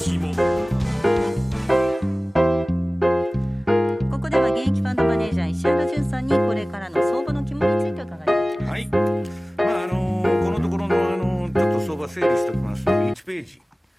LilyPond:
<<
  \new Staff \with { instrumentName = "Upright piano" } { \time 4/4 \key f \minor \tempo 4 = 183 r4 <f' aes' c''>8 r4. <f' aes' bes'>8 r8 | r4 <e' g' c''>8 r4. <e' g' c''>8 r8 | r4 <f' aes' c''>8 r4. <f' aes' bes'>8 r8 | r4 <e' g' c''>8 r4. <e' g' bes'>8 r8 |
r4 <f' aes' c''>8 r4. <f' aes' c''>8 r8 | r4 <f' aes' c''>8 r4. <f' aes' c''>8 r8 | r4 <f' aes' ees''>8 r4. <f' aes' c''>8 r8 | r4 <f' aes' ees''>8 r4. <f' aes' bes'>8 r8 |
r4 <f' aes' bes'>8 r4. <f' aes' c''>8 r8 | r4 <f' aes' c''>8 r4. <f' aes' ees''>8 r8 | }
  \new Staff \with { instrumentName = "Fingered electric bass" } { \clef bass \time 4/4 \key f \minor f,2 c,4 aes,4 | c,2 g,4 e,4 | f,2 c,4 aes,4 | c,2 g,4 e,4 |
f,2 c,4 aes,4 | f,2 c,4 aes,4 | f,2 c,4 aes,4 | f,2 c,8 aes,8 g,8 f,8 |
f,2 c,4 aes,4 | f,2 c,4 aes,4 | }
>>